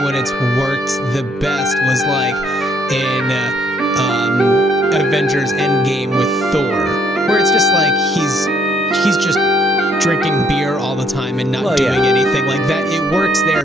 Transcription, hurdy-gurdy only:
Already playing: G2 D3
3.79 G2 D3
8.45 G2 D3
13.13 G2 D3

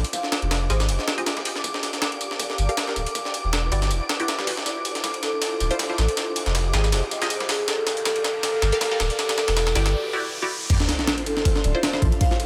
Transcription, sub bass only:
0.42 F1
0.70 G#1
0.88 F1
2.58 G1
2.96 D1
3.44 E1
3.72 G1
3.91 E1
5.61 D1
5.98 A1
6.46 F1
6.74 G#1
6.92 F1
8.62 G1
9.00 D1
9.48 E1
9.76 G1
11.64 D1
12.02 A1

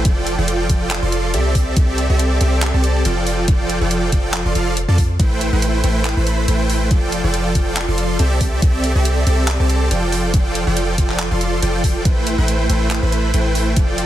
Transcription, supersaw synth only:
0.05 F3
0.38 F3 F4 A4 D5 G5
0.69 F3 F4 D5 G5
1.02 F3 F4 A4 D5 C6
1.34 C4 G4 A4 D5 E5
1.77 C4 G4 A4 D5 E5
2.10 C4 G4 A4 D5 E5
2.41 C4 G4 A4 D5 E5
2.74 C4 G4 A4 D5 A5
3.05 F3 F4 A4 D5 G5
3.48 F3 F4 A4 D5
3.81 F3 F4 A4 D5 G5
4.12 A4 D5 G5
4.46 F3 F4 A4 D5 C6
4.55 F3 F4 A4 D5 F5
4.88 F3 F4 A4 D5 A5
5.20 A3 E4 B4 C5 G5
5.53 A3 E4 B4 C5 G5
5.84 A3 E4 B4 C5 G5
6.17 A3 E4 B4 C5 B5
6.48 A3 E4 B4 C5 G5
6.91 F3 F4 A4 D5
7.24 F3 F4 A4 D5 G5
7.55 F3 F4 A4 D5 G5
7.88 F3 F4 A4 D5 C6
8.19 C4 G4 A4 D5 E5
8.62 C4 E5
8.95 C4 G4 A4 D5 E5
9.27 C4 G4 A4 D5 E5
9.60 C4 G4 A4 D5 A5
9.91 F3 F4 A4 D5 G5
10.67 F3 F4 A4 D5 G5
10.98 F3 F4 A4 D5 G5
11.31 F3 F4 A4 D5 C6
11.62 F3 F4 A4 D5 G5
12.05 A3 E4 B4 C5 G5
12.38 A3 E4 B4 C5 G5
12.69 A3 E4 B4 C5 G5
13.03 A3 E4 B4 C5 B5
13.34 A3 E4 B4 C5 G5
13.77 F3 F4 A4 G5

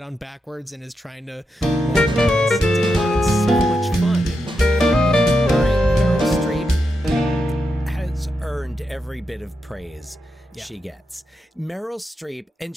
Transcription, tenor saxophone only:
1.94 G3
2.15 A#3
2.28 A3
2.50 G3
2.62 F3
2.97 F3
4.59 G3
4.81 A#3
4.92 C4
5.13 A#3
5.47 G3

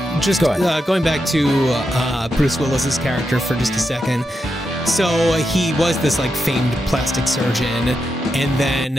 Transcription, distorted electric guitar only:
Already playing: B2
0.19 A2
1.03 E2
1.25 E2
1.45 D3
1.88 B2
2.09 E2
2.31 E2
2.73 E2
3.17 B2
3.59 A2
4.44 G2
4.65 E2
5.06 A2
5.70 E2
6.11 G2 D3 G3
6.54 G2 D3 G3
6.76 D3 G3
6.96 C3 G3 C4
7.38 C3 G3 C4
7.59 G3 C4
7.82 E2 B2 E3
8.22 E2 B2 E3
8.45 B2 E3

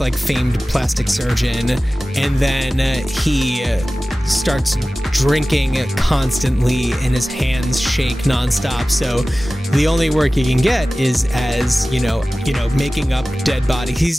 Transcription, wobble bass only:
Already playing: G1
0.13 G1
0.36 G2
0.60 A1
0.97 G2
1.21 G1
1.30 G1
1.77 G1
2.01 G2
2.38 G1
2.71 G1
2.94 G1
3.65 G1
3.88 G1
4.12 G2
4.35 A1
4.72 G2
4.95 G1
5.05 G1
5.52 G1
5.76 G2
6.13 G1
6.46 G1
6.83 A#1
7.40 G1
7.63 G1
7.86 G2
8.10 A1
8.47 G2
8.71 G1
8.80 G1
9.27 G1
9.51 G2
9.88 G1
10.21 G1
10.44 G1
11.15 G1
11.38 G1
11.61 G2
11.85 A1
12.22 G2
12.46 G1
12.55 G1
13.02 G1
13.25 G2
13.63 G1
13.96 F1

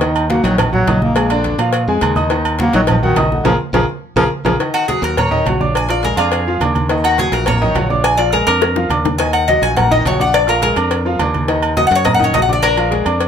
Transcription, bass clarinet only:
0.29 A#3
0.43 F#3
0.58 F3
0.73 F#3
1.02 A#3
2.60 A#3
2.75 F#3
2.90 F3
3.04 D#3
3.32 D3
3.46 F3
3.74 F3
4.17 F3
4.46 F3

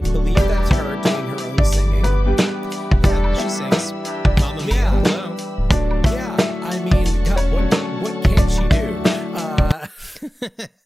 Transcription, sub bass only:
0.04 D1
0.37 E1
1.58 G1
2.92 D#1
3.04 E1
4.25 E1
4.71 G1
5.58 C#1
5.71 D1
6.92 E1
8.25 C#1
8.37 D1
9.58 D1

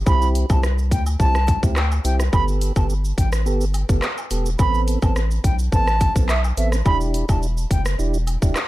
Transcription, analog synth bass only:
0.07 C2
0.50 C2
0.91 D2
1.20 C2
1.63 D2
2.05 C2
2.33 G1
2.76 G1
3.18 A1
3.46 G1
3.89 G1
4.31 E1
4.59 A1
5.02 A1
5.44 B1
5.72 A1
6.16 B1
6.57 A1
6.86 E1
7.29 E1
7.71 F#1
7.99 E1
8.42 E1

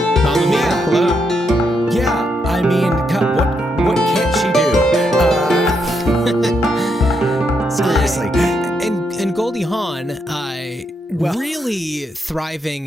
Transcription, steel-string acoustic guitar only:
Already playing: A4
0.16 G4
0.35 A4
0.53 G4
0.71 F4
1.08 G4
1.30 F4
1.48 F4
3.96 A4
4.16 C5
4.55 D5
4.74 C5
4.94 D5
5.13 C5
5.31 A4
5.50 A4
5.69 G4
5.87 F4
6.44 A4
6.64 A#4
8.34 F4

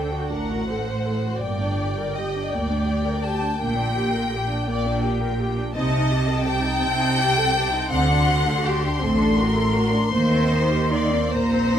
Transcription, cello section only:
Already playing: D3
0.31 A2
1.42 G2
2.52 D2
3.61 A#2
4.69 A#2
5.77 C3
6.84 C3
7.92 D3
9.02 A2
10.14 D#3
11.34 A#2

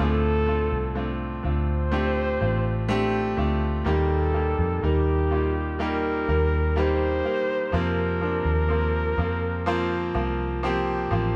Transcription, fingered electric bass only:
0.00 D2
0.72 C2
1.45 D2
2.41 A1
3.38 D2
3.86 D#2
4.59 F2
4.83 D#2
6.29 D#2
7.73 F2
8.45 D#2
9.18 F2
10.15 C2
11.11 A1

